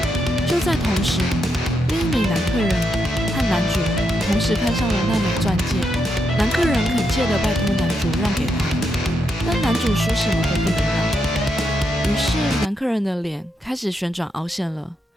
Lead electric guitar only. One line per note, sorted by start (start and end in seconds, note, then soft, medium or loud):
0.04 0.47 D5 medium
2.14 2.25 C5 medium
2.25 2.59 D5 loud
2.60 3.18 E5 loud
3.19 3.50 E5 medium
3.53 3.96 D5 loud
3.98 4.21 E5 medium
4.22 4.65 D5 loud
4.68 5.33 C5 medium
5.83 5.95 B4 medium
5.96 6.29 D5 medium
6.29 6.51 E5 medium
6.52 6.73 E5 medium
6.77 7.19 F5 loud
7.20 7.45 E5 loud
7.45 7.88 D5 medium
9.54 9.66 C5 medium
9.66 9.99 D5 loud
10.00 10.19 E5 loud
10.21 10.42 E5 medium
10.44 10.67 F5 loud
10.67 11.15 E5 loud
11.14 11.35 D5 loud
11.35 12.24 E5 medium